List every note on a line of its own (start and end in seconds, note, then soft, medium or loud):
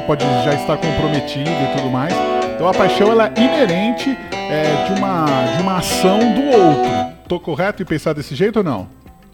0.00 0.49 D3 loud
0.20 0.38 G3 medium
0.20 0.39 B3 loud
0.20 0.38 E4 loud
0.40 0.52 B3 medium
0.40 0.51 E4 medium
0.52 0.81 G3 medium
0.82 1.13 G3 medium
0.82 1.14 B3 medium
0.82 1.14 E4 loud
1.14 1.75 D3 loud
1.45 1.76 G3 medium
1.45 1.77 B3 medium
1.45 1.77 E4 medium
1.78 2.08 D3 medium
2.10 2.40 D3 medium
2.10 2.41 A3 medium
2.10 2.41 B3 loud
2.10 2.41 F#4 medium
2.42 3.02 A2 medium
2.73 2.91 D3 medium
2.73 2.92 A3 medium
2.73 2.92 B3 loud
2.73 2.91 F#4 medium
2.92 3.05 B3 soft
2.92 3.04 F#4 medium
3.05 3.66 C3 medium
3.36 3.54 E3 medium
3.36 3.55 A3 medium
3.36 3.55 C4 medium
3.36 3.53 E4 loud
3.54 3.68 C4 soft
3.54 3.67 E4 medium
3.69 3.99 E3 medium
4.00 4.30 F3 medium
4.32 4.63 G3 medium
4.64 4.82 G3 medium
4.64 4.82 B3 loud
4.64 4.82 E4 loud
4.83 4.95 B3 medium
4.83 4.94 E4 medium
4.96 5.56 C3 medium
5.27 5.45 E3 medium
5.27 5.45 A3 medium
5.27 5.46 C4 medium
5.27 5.45 E4 loud
5.46 5.59 C4 soft
5.46 5.58 E4 medium
5.59 5.88 G3 medium
5.90 6.08 G3 medium
5.90 6.08 B3 loud
5.90 6.07 E4 loud
6.08 6.21 B3 soft
6.08 6.20 E4 medium
6.21 6.50 D3 medium
6.51 6.70 D3 medium
6.51 6.71 A3 medium
6.51 6.71 B3 loud
6.51 6.70 F#4 loud
6.71 6.83 B3 medium
6.71 6.83 F#4 medium
6.83 6.99 G3 medium
6.83 6.99 B3 medium
6.83 7.00 E4 medium